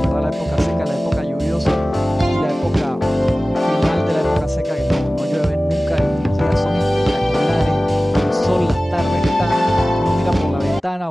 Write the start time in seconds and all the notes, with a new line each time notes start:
Already playing: C3 F3 A3 C4 E4 D5
0.04 D2, kick, closed hi-hat
0.32 open hi-hat
0.46 D2
0.58 E2 F3 A3 C4 E4, kick, snare, closed hi-hat
0.86 open hi-hat
1.12 kick, closed hi-hat
1.40 D2, open hi-hat
1.65 D2 F3 A3 C4 G4, kick, snare, closed hi-hat
1.93 G1 F3 A3 C4 D4 G4 C5, open hi-hat
2.20 F4 F5, kick, closed hi-hat
2.48 D4 D5, open hi-hat
2.63 G1
2.74 kick, snare, closed hi-hat
3.01 G1 F3 A3 C4 D4 C5, open hi-hat
3.28 A1, kick, closed hi-hat
3.54 F3 A3 C4 D4 G4 G5, open hi-hat
3.82 F3 A3 C4 D4, muted picked electric bass stroke, kick, snare, closed hi-hat
3.97 G2
4.09 open hi-hat
4.24 D2 F3 A3 C4 D4
4.36 C2 C3 E4 B4 D5, kick, closed hi-hat
4.65 open hi-hat
4.78 C2
4.90 C2 E3 G3 B3 D4, kick, snare, closed hi-hat
5.18 open hi-hat
5.32 snare
5.44 E2 B3 G4, kick, closed hi-hat
5.71 D2, open hi-hat
5.98 D2 E3 G3 B3 D4, kick, high tom
6.25 F1, mid tom
6.39 E3 G3 B3 D4, floor tom
6.52 G1 F3 G3 A3 B3 D4 F4 G4 B4 G5, kick, closed hi-hat
6.80 G1, open hi-hat
7.06 kick, snare, closed hi-hat
7.21 B1
7.34 F3 A3 B3 D4, open hi-hat
7.49 A1
7.61 G1, kick, closed hi-hat
7.88 G1, open hi-hat
8.14 G2 F3 A3 B3 D4, kick, snare, closed hi-hat
8.29 F3 A3 A#3 D4
8.36 B3
8.42 G1, open hi-hat
8.59 G1
8.70 F1 D4 F4 A4 C5 A5, kick, closed hi-hat
8.97 F1 G3 A3 C4 D4, open hi-hat
9.24 kick, snare, closed hi-hat
9.40 A1
9.50 G3 A3 C4 D4, open hi-hat
9.67 G1, snare
9.77 A1 G3 A3 C4 F4, kick, closed hi-hat
10.06 G1, open hi-hat
10.33 F1, kick, snare, closed hi-hat
10.39 A3 A4
10.47 B3 B4
10.54 C4 C5
10.59 G1 D4 D5, open hi-hat
10.66 E4 E5
10.73 F4 F5